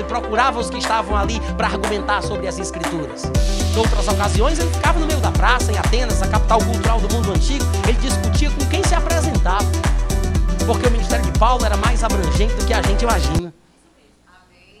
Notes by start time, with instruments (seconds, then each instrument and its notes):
Already playing: fm bass C2, analog synth pad C4 E4 C5 D5
0.10 synth arpeggio sound B4
0.24 synth arpeggio sound G4
0.35 synth arpeggio sound E4
0.49 synth arpeggio sound D4
0.60 synth arpeggio sound C5, high conga
0.74 synth arpeggio sound B4
0.85 synth arpeggio sound C5, clap
0.99 synth arpeggio sound B4
1.10 fm bass C2, synth arpeggio sound G4
1.23 synth arpeggio sound E4, high conga, low conga
1.35 synth arpeggio sound D4
1.48 synth arpeggio sound C5, high conga
1.60 synth arpeggio sound B4, high conga
1.74 synth arpeggio sound G4
1.85 synth arpeggio sound E4, clap
1.99 synth arpeggio sound D4
2.10 synth arpeggio sound C5
2.24 synth arpeggio sound B4, low conga
2.35 synth arpeggio sound C5
2.49 synth arpeggio sound B4
2.60 synth arpeggio sound G4
2.74 synth arpeggio sound E4
2.85 synth arpeggio sound D4, clap
2.99 synth arpeggio sound C5
3.10 synth arpeggio sound B4
3.23 synth arpeggio sound G4, high conga, low conga
3.34 synth stab G3 E4 F#4 D5, analog synth pad G3 E4 F#4 D5, synth arpeggio sound B4, kick, closed hi-hat, crash, downlifter, shekere
3.48 synth arpeggio sound G4, shekere
3.60 fm bass E2, synth arpeggio sound F#4, closed hi-hat, open hi-hat, shekere
3.74 synth arpeggio sound E4, snare, closed hi-hat, shekere
3.84 synth arpeggio sound D4, kick, snare, clap, closed hi-hat, shekere
3.99 synth arpeggio sound B4, shekere
4.09 fm bass E2, synth stab G3 E4 F#4 D5, synth arpeggio sound G4, closed hi-hat, open hi-hat, shekere
4.23 fm bass E2, synth arpeggio sound F#4, closed hi-hat, high conga, low conga, shekere
4.34 synth arpeggio sound E4, kick, closed hi-hat, high conga, shekere
4.48 synth arpeggio sound D4, snare, shekere
4.60 fm bass E2, synth arpeggio sound B4, closed hi-hat, open hi-hat, shekere
4.73 synth arpeggio sound G4, closed hi-hat, shekere
4.84 synth stab G3 E4 F#4 D5, synth arpeggio sound B4, kick, snare, clap, closed hi-hat, shekere
4.99 synth arpeggio sound G4, shekere
5.10 fm bass E2, synth arpeggio sound F#4, closed hi-hat, open hi-hat, shekere
5.23 synth arpeggio sound E4, closed hi-hat, low conga, shekere
5.35 synth arpeggio sound D4, kick, closed hi-hat, shekere
5.48 synth arpeggio sound B4, shekere
5.60 fm bass E2, synth arpeggio sound G4, closed hi-hat, open hi-hat, shekere
5.73 synth arpeggio sound F#4, snare, closed hi-hat, shekere
5.85 synth arpeggio sound E4, kick, snare, clap, closed hi-hat, shekere
5.99 synth arpeggio sound D4, shekere
6.10 fm bass E2, synth stab G3 E4 F#4 D5, synth arpeggio sound B4, kick, closed hi-hat, open hi-hat, shekere
6.23 fm bass E2, synth arpeggio sound G4, closed hi-hat, high conga, low conga, shekere
6.34 synth arpeggio sound B4, kick, closed hi-hat, shekere
6.49 synth arpeggio sound G4, snare, high conga, shekere
6.59 fm bass E2, synth stab G3 E4 F#4 E5, synth arpeggio sound F#4, closed hi-hat, open hi-hat, shekere
6.73 synth arpeggio sound E4, snare, closed hi-hat, shekere
6.84 synth arpeggio sound D4, kick, snare, clap, closed hi-hat, shekere
6.98 synth arpeggio sound B4, snare, high conga, shekere
7.10 fm bass E2, synth arpeggio sound G4, closed hi-hat, open hi-hat, shekere
7.22 synth arpeggio sound F#4, closed hi-hat, high conga, low conga, shekere
7.35 synth arpeggio sound E4, kick, closed hi-hat, shekere
7.48 synth arpeggio sound D4, shekere
7.60 fm bass E2, synth arpeggio sound B4, closed hi-hat, open hi-hat, shekere
7.74 synth arpeggio sound G4, snare, closed hi-hat, shekere
7.85 synth arpeggio sound B4, kick, snare, clap, closed hi-hat, shekere
7.98 synth arpeggio sound G4, shekere
8.09 fm bass E2, synth stab G3 E4 F#4 D5, synth arpeggio sound F#4, closed hi-hat, open hi-hat, shekere
8.23 fm bass E2, synth arpeggio sound E4, closed hi-hat, high conga, low conga, shekere
8.35 synth arpeggio sound D4, kick, closed hi-hat, high conga, shekere
8.49 synth arpeggio sound B4, snare, shekere
8.60 fm bass E2, synth arpeggio sound G4, closed hi-hat, open hi-hat, shekere
8.74 synth arpeggio sound F#4, closed hi-hat, shekere
8.84 synth stab G3 E4 F#4 D5, synth arpeggio sound E4, kick, snare, clap, closed hi-hat, shekere
8.99 synth arpeggio sound D4, shekere
9.10 fm bass E2, synth arpeggio sound B4, closed hi-hat, open hi-hat, shekere
9.24 synth arpeggio sound G4, closed hi-hat, low conga, shekere
9.34 synth arpeggio sound B4, kick, closed hi-hat, shekere
9.48 synth arpeggio sound G4, shekere
9.60 fm bass E2, synth arpeggio sound F#4, closed hi-hat, open hi-hat, shekere
9.74 synth arpeggio sound E4, snare, closed hi-hat, shekere
9.85 synth arpeggio sound D4, kick, snare, clap, closed hi-hat, shekere
9.98 synth arpeggio sound B4, shekere
10.10 fm bass E2, synth stab G3 E4 F#4 D5, synth arpeggio sound G4, kick, closed hi-hat, open hi-hat, shekere
10.23 fm bass E2, synth arpeggio sound F#4, closed hi-hat, high conga, low conga, shekere
10.35 synth arpeggio sound E4, kick, closed hi-hat, shekere
10.48 synth arpeggio sound D4, snare, high conga, shekere
10.59 fm bass E2, synth stab G3 E4 F#4 D5, synth arpeggio sound B4, closed hi-hat, open hi-hat, shekere
10.73 synth arpeggio sound G4, snare, closed hi-hat, shekere
10.85 synth arpeggio sound B4, kick, snare, clap, closed hi-hat, shekere
10.98 synth arpeggio sound G4, snare, high conga, shekere
11.09 fm bass C2, synth stab C4 E4 B4 D5, analog synth pad C4 B4, synth arpeggio sound G4, closed hi-hat, open hi-hat, shekere
11.23 synth arpeggio sound E4, closed hi-hat, high conga, low conga, shekere
11.35 synth arpeggio sound D4, kick, closed hi-hat, shekere
11.49 synth arpeggio sound C5, shekere
11.60 fm bass C2, synth arpeggio sound B4, closed hi-hat, open hi-hat, shekere
11.73 synth arpeggio sound G4, snare, closed hi-hat, shekere
11.85 synth arpeggio sound E4, kick, snare, clap, closed hi-hat, shekere
11.99 synth arpeggio sound D4, shekere
12.09 fm bass C2, synth stab C4 E4 B4 D5, synth arpeggio sound C5, closed hi-hat, open hi-hat, shekere
12.23 fm bass C2, synth arpeggio sound B4, closed hi-hat, high conga, low conga, shekere
12.35 synth arpeggio sound C5, kick, closed hi-hat, high conga, shekere
12.48 synth arpeggio sound B4, snare, shekere
12.60 fm bass C2, synth arpeggio sound G4, closed hi-hat, open hi-hat, shekere
12.74 synth arpeggio sound E4, closed hi-hat, shekere
12.84 synth stab C4 E4 B4 D5, synth arpeggio sound D4, kick, snare, clap, closed hi-hat, shekere
12.99 synth arpeggio sound C5, shekere
13.10 fm bass C2, synth arpeggio sound B4, closed hi-hat, open hi-hat, shekere
13.24 synth arpeggio sound G4, closed hi-hat, low conga, shekere
13.35 synth arpeggio sound E4, kick, closed hi-hat, shekere